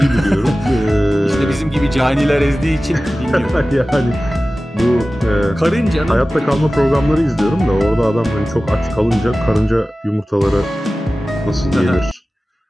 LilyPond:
<<
  \new Staff \with { instrumentName = "Grand piano" } { \time 4/4 \key cis \minor \tempo 4 = 138 e''4 gis''8 fis''8 e''4 cis''4 | b'4 dis''8 d''2 a'8 | b'4 fis''8 e''8 e''4 cis''8 b'8 | cis''2 r4. e''8~ |
e''4 gis''8 fis''8 e''4 cis''4 | e''4 fis''8 e''2 r8 | r8 cis''4. dis''4. e''8 | }
  \new Staff \with { instrumentName = "Steel-string acoustic guitar" } { \time 4/4 \key cis \minor <cis e gis cis' e'>8 <gis cis' e'>8 <cis e gis cis' e'>8 <gis e'>8 <e gis cis' e'>8 <gis cis' e'>8 <cis e gis cis' e'>8 <gis cis' e'>8 | <e, b, e gis b e'>8 <e gis b e'>8 <e, b, e gis b e'>8 <e gis b e'>8 <fis a d' e'>8 <a d' e'>8 <d fis a d' e'>8 <a d' e'>8 | <e, b, e gis b e'>8 <e gis b e'>8 <e, b, e gis b e'>8 <e gis b e'>8 <e gis b e'>8 <e gis b e'>8 <e, b, e gis b e'>8 <e gis b e'>8 | <a, e a cis' e'>8 <a cis' e'>8 <a, e a cis' e'>8 <a cis' e'>8 <e a cis' e'>8 <a cis' e'>8 <a, e a cis' e'>8 <a cis' e'>8 |
<cis e gis cis' e'>8 <gis cis' e'>8 <cis e gis cis' e'>8 <gis cis' e'>8 <e gis cis' e'>8 <gis cis' e'>8 <cis e gis cis' e'>8 <gis cis' e'>8 | <e, b, e gis b e'>8 <e gis b e'>8 <e, b, e gis b e'>8 <e gis b e'>8 r2 | <cis e gis dis' e'>8 <gis dis' e'>8 <cis e gis dis' e'>8 <gis dis' e'>8 <e gis dis' e'>8 <gis dis' e'>8 <cis e gis dis' e'>8 <gis dis' e'>8 | }
  \new Staff \with { instrumentName = "Overdriven electric guitar" } { \clef bass \time 4/4 \key cis \minor <cis e gis>8 <cis e>8 <cis e>8 <cis e gis>8 <cis e>8 <cis e>8 <cis e gis>8 <cis e>8 | <e, b, e>8 <e, b,>8 <e, b,>8 <e, b, e>8 <d a d'>8 <d a d'>8 <d a>8 <d a>8 | <e, b, e>8 <e, b,>8 <e, b,>8 <e, b, e>8 <e, b,>8 <e, b,>8 <e, b, e>8 <e, b,>8 | <a, e a>8 <a, e>8 <a, e>8 <a, e a>8 <a, e>8 <a, e a>8 <a, e>8 <a, e>8 |
<cis e gis>8 <cis e>8 <cis e>8 <cis e gis>8 <cis e>8 <cis e>8 <cis e gis>8 <cis e>8 | <e, b, e>8 <e, b,>8 <e, b,>8 <e, b, e>8 r2 | <cis e gis cis' e'>1 | }
  \new Staff \with { instrumentName = "Fingered electric bass" } { \clef bass \time 4/4 \key cis \minor cis,8 gis,,2 r8 cis,8 gis,,8 | e,8 b,,4. d,4 d,8 dis,8 | e,8 b,,2 r8 e,8 b,,8 | a,,8 e,2 r8 a,,8 b,,8 |
cis,8 gis,,2 r8 cis,8 dis,8 | e,8 b,,4. r2 | cis,8 r4 gis,,4 cis,8 r4 | }
  \new DrumStaff \with { instrumentName = "Drums" } \drummode { \time 4/4 <hho bd>8 hho8 <hho sn>8 <hho bd>8 <hho bd>8 hho8 <hho sn>8 hho8 | <hho bd>8 hho8 <hho sn>8 <hho bd>8 <hho bd>8 hho8 <hho sn>8 hho8 | <hho bd>8 hho8 <hho sn>8 <hho bd>8 <hho bd>8 hho8 <hho sn>8 hho16 sn16 | <hho bd>8 hho8 <hho sn>8 <hho bd>8 <hho bd>8 hho8 <hho sn>8 hho8 |
<hho bd>8 hho8 <hho sn>8 <hho bd>8 <hho bd>8 hho8 <hho sn>8 hho8 | <hho bd>8 hho8 <hho sn>8 <hho bd>8 <hc bd>4 r4 | <cymc hho bd>4 <hho sn>16 sn16 bd8 hho8 bd8 <hho sn>8 bd8 | }
>>